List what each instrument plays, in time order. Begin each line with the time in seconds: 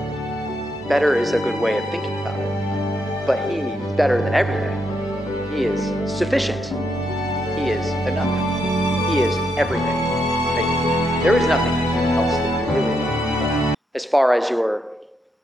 Already playing: cello section D2, double bass section D2, felt piano D2 A2 A3 F#4, viola section F#3 A3, violin section D4 A4 F#5, clarinet A4, flute D5
0.10 felt piano A3, flute F#5, clarinet F#5, violin section A5
0.48 felt piano F#4, clarinet E5
0.85 double bass section G1, felt piano G2, cello section G2, viola section G3 A3, violin section D4 A4 B5, clarinet D5, flute G5
1.23 felt piano D3, clarinet C#5
1.61 felt piano A3, clarinet B4
1.98 felt piano G4, clarinet C#5
2.34 felt piano G2, clarinet D5, flute D5, violin section G5
2.70 felt piano D3, clarinet E5
3.06 felt piano A3
3.43 felt piano G4
3.78 double bass section G1, cello section G2, felt piano G2, viola section G3 A3, violin section D4 A4 B4, flute G4, clarinet D5
4.16 felt piano D3, clarinet G5
4.52 felt piano A3, clarinet E5
4.88 felt piano G4, flute A4, violin section C#5, clarinet D5
5.25 felt piano G2, flute B4, clarinet B4, violin section D5
5.63 felt piano D3
5.99 felt piano A3, clarinet E5
6.34 felt piano G4
6.71 double bass section F#1, cello section F#2, felt piano F#2, viola section A3, violin section D4 A4 A5, clarinet D5, flute F#5
7.08 felt piano F#3
7.45 felt piano A3, clarinet C#5
7.84 felt piano A4, clarinet D5
8.23 felt piano F#2, flute A5, violin section D6
8.62 felt piano F#3
8.98 felt piano A3, clarinet B4
9.35 clarinet A4, felt piano A4
9.71 double bass section E1, cello section E2, felt piano E2, viola section E3 B3, violin section E4 G#4 C#6, clarinet C#5, flute A5
10.09 felt piano B2
10.45 felt piano B3, clarinet B4
10.83 felt piano G#3
11.19 felt piano E2, clarinet G#4, flute G#5, violin section B5
11.56 felt piano B2, clarinet B4
11.92 felt piano B3, clarinet C#5, flute F#5, violin section A5
12.31 felt piano G#3
12.65 double bass section D2, cello section D2, felt piano D2, viola section A3 D4, violin section F#4 A4 B5, clarinet D5, flute G5
13.03 felt piano A2, clarinet F#5
13.41 felt piano D4, clarinet E5